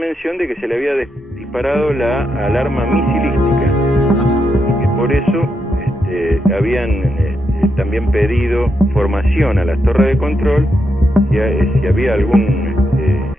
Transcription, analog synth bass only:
0.42 0.46 C#2 medium
0.57 0.64 G#3 medium
0.72 0.76 C#3 medium
1.01 1.08 C#2 medium
1.16 1.23 C#3 medium
1.31 1.41 G#2 medium
1.60 1.64 C#2 medium
1.75 1.82 G#3 medium
1.89 1.94 C#3 medium
2.19 2.26 C#2 medium
2.33 2.40 C#3 medium
2.48 2.59 G#2 medium
2.78 2.82 C#2 medium
2.92 2.99 G#3 loud
3.07 3.11 C#3 medium
3.37 3.43 C#2 medium
3.51 3.58 C#3 medium
3.66 3.76 G#2 medium
3.95 3.99 C#2 medium
4.10 4.17 G#3 loud
4.25 4.29 C#3 medium
4.54 4.61 C#2 medium
4.69 4.76 C#3 medium
4.83 4.94 G#2 medium
5.13 5.17 C#2 loud
5.27 5.34 G#3 medium
5.42 5.46 C#3 medium
5.72 5.79 C#2 medium
5.86 5.93 C#3 medium
6.01 6.11 G#2 medium
6.31 6.35 C#2 medium
6.45 6.52 G#3 medium
6.60 6.64 C#3 medium
6.89 6.96 C#2 medium
7.04 7.11 C#3 medium
7.19 7.29 G#2 medium
7.48 7.52 C#2 medium
7.63 7.70 G#3 medium
7.78 7.82 C#3 medium
8.07 8.14 C#2 medium
8.22 8.29 C#3 medium
8.36 8.47 G#2 medium
8.66 8.70 C#2 medium
8.81 8.87 G#3 medium
8.95 8.99 C#3 medium
9.25 9.32 C#2 medium
9.39 9.46 C#3 medium
9.54 9.64 G#2 medium
9.84 9.88 C#2 medium
9.98 10.05 G#3 medium
10.13 10.17 C#3 medium
10.42 10.49 C#2 medium
10.57 10.64 C#3 medium
10.72 10.82 G#2 medium
11.01 11.05 C#2 medium
11.16 11.23 G#3 loud
11.30 11.35 C#3 medium
11.60 11.67 C#2 medium
11.75 11.82 C#3 medium
11.89 12.00 G#2 medium
12.19 12.23 C#2 medium
12.33 12.40 G#3 loud
12.48 12.52 C#3 medium
12.78 12.84 C#2 medium
12.92 12.99 C#3 medium
13.07 13.17 G#2 medium

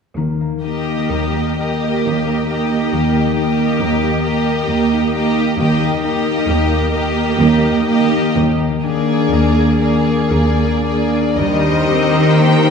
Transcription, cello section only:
0.15 0.98 D#2 soft
1.12 1.92 D#2 soft
2.05 2.80 D#2 soft
2.93 3.68 D#2 soft
3.80 4.57 D#2 soft
4.70 5.47 D#2 soft
5.59 6.36 D#2 soft
6.48 7.26 D#2 soft
7.39 8.22 D#2 soft
8.36 9.18 D#2 soft
9.31 10.18 D#2 soft
10.32 11.25 D#2 soft
11.39 12.70 D#3 soft

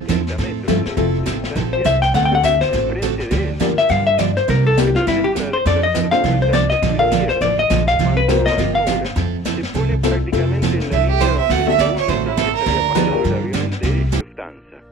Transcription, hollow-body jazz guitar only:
1.73 1.84 C5 medium
1.86 2.02 E5 medium
2.02 2.14 G5 loud
2.15 2.24 F#5 medium
2.25 2.34 G5 medium
2.35 2.44 F#5 medium
2.45 2.61 E5 medium
2.61 2.88 C5 loud
3.78 3.90 E5 loud
3.90 4.06 F5 loud
4.07 4.20 E5 medium
4.20 4.37 D5 medium
4.37 4.48 C5 medium
4.50 4.66 A#4 medium
4.67 4.79 A4 loud
4.79 4.95 G4 medium
4.96 5.07 F4 loud
5.08 5.25 E4 medium
5.24 5.31 G4 medium
5.53 5.65 C5 medium
5.67 5.83 D5 medium
5.83 6.10 D#5 medium
6.11 6.39 F5 loud
6.42 6.53 C5 loud
6.53 6.69 D5 medium
6.70 6.97 D#5 medium
6.99 7.27 F5 loud
7.29 7.40 C5 loud
7.42 7.58 D5 loud
7.59 7.86 D#5 loud
7.88 8.15 F5 loud
8.17 8.29 B4 loud
8.29 8.46 C5 medium
8.46 8.73 D#5 loud
8.75 9.02 F5 loud

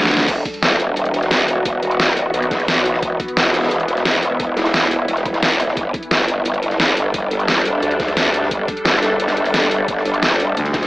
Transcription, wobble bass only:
0.28 0.44 E1 loud
0.63 0.96 E1 loud
0.97 1.30 E1 medium
1.31 1.64 E1 medium
1.65 1.81 E1 loud
1.83 2.33 E1 medium
2.34 3.01 B1 medium
3.03 3.18 E1 loud
3.37 3.70 E1 loud
3.71 4.04 E1 medium
4.05 4.38 E1 medium
4.40 4.56 E1 loud
4.57 5.07 E1 loud
5.08 5.56 E1 loud
5.56 5.76 D#1 loud
5.77 5.93 G1 loud
6.11 6.44 G1 loud
6.45 6.78 G1 loud
6.80 7.13 G1 loud
7.14 7.30 G1 loud
7.31 7.81 G1 loud
7.83 8.50 D2 loud
8.51 8.67 G1 loud
8.85 9.18 G1 loud
9.20 9.53 G1 medium
9.54 9.87 G1 loud
9.88 10.04 G1 loud
10.05 10.56 G1 loud

